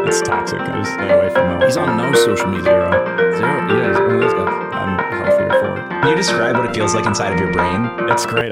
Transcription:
Already playing: A#2 A#3 A#4 E5 G5
0.06 F1 F3 A4, calabash thump
0.22 D5
0.32 A#3, calabash click
0.47 F1 C5
0.59 C4
0.73 A4
0.84 F1 A#4, calabash thump
0.98 F4, calabash click
1.09 C2 F4 D5
1.24 F4, calabash click
1.35 C4 C5, calabash click
1.49 C2 D5, calabash thump, calabash click
1.61 C5, calabash click
1.76 F2 F3, calabash click
1.88 A4, calabash click
2.03 A#4, calabash click
2.13 A#1 A#2 A#4 F5, calabash thump
2.28 E5
2.40 D5, calabash click
2.54 A#1 C5
2.65 F3 D5
2.81 E5
2.91 A#1 C5 D5, calabash thump, calabash click
3.06 A#3 C5, calabash click
3.17 F2 A#4
3.33 A4, calabash click
3.43 F3 A#4, calabash click
3.57 F2 A4, calabash thump, calabash click
3.69 G4 A4, calabash click
3.83 A#2 F4, calabash click
3.95 E4 G4, calabash click
4.09 F4, calabash click
4.21 F1 F3 A4, calabash thump
4.36 D5
4.47 A#3, calabash click
4.61 F1 C5
4.72 C4
4.87 A4
4.98 F1 A#4, calabash thump, calabash click
5.12 F4, calabash click
5.24 C2 F4 D5
5.38 F4, calabash click
5.50 C4 C5, calabash click
5.64 C2 D5, calabash thump, calabash click
5.76 C5, calabash click
5.90 F2 F3, calabash click
6.02 A#4 A5, calabash click
6.16 A#4, calabash click
6.27 A#1 A#2, calabash thump, calabash click
6.42 G5
6.54 E5, calabash click
6.68 A#1 F5
6.80 F3
6.94 D5
7.06 A#1 E5, calabash thump, calabash click
7.20 A#3
7.32 F2 A#4
7.46 A#4, calabash click
7.58 F3, calabash click
7.72 F2 G5, calabash thump
7.84 F5
7.98 A#2
8.10 D5, calabash click
8.24 E5, calabash click
8.36 F2 F3 A4

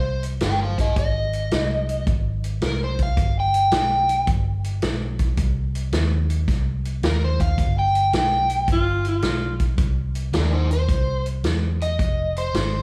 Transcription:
Already playing: C2 C5
0.23 closed hi-hat
0.40 G1 A#4 G5, snare, closed hi-hat
0.62 C5 F5
0.78 G4 D#5, kick, closed hi-hat
0.96 G#1 D#5, kick, closed hi-hat
1.33 closed hi-hat
1.51 C2, snare, closed hi-hat
1.89 closed hi-hat
2.07 G#1, kick, closed hi-hat
2.44 closed hi-hat
2.61 C2, snare, closed hi-hat
2.66 A#4
2.84 C5
2.99 kick, closed hi-hat
3.03 F5
3.17 G1, kick, closed hi-hat
3.40 G5
3.54 closed hi-hat
3.72 B1, snare, closed hi-hat
3.77 G5
4.09 closed hi-hat
4.27 G1, kick, closed hi-hat
4.64 closed hi-hat
4.82 B1, snare, closed hi-hat
5.19 kick, closed hi-hat
5.37 C2, kick, closed hi-hat
5.75 closed hi-hat
5.92 D#2, snare, closed hi-hat
6.30 closed hi-hat
6.48 C2, kick, snare, closed hi-hat
6.85 closed hi-hat
7.02 D#2 A#4, snare, closed hi-hat
7.24 C5
7.40 F5, kick, closed hi-hat
7.58 G1, kick, closed hi-hat
7.79 G5
7.95 closed hi-hat
8.13 B1 G5, snare, closed hi-hat
8.50 closed hi-hat
8.68 G1, kick, closed hi-hat
8.72 F4
9.05 F4, closed hi-hat
9.22 B1, snare, closed hi-hat
9.60 kick, closed hi-hat
9.78 C2, kick, closed hi-hat
10.15 closed hi-hat
10.32 D#2 D4 A#4, snare, closed hi-hat
10.53 D#4 C5
10.71 C5, closed hi-hat
10.89 C2, kick, closed hi-hat
11.26 closed hi-hat
11.44 E2, snare, closed hi-hat
11.81 D#5, closed hi-hat
11.99 F1, kick, closed hi-hat
12.37 C5, closed hi-hat
12.54 G#1, snare, closed hi-hat

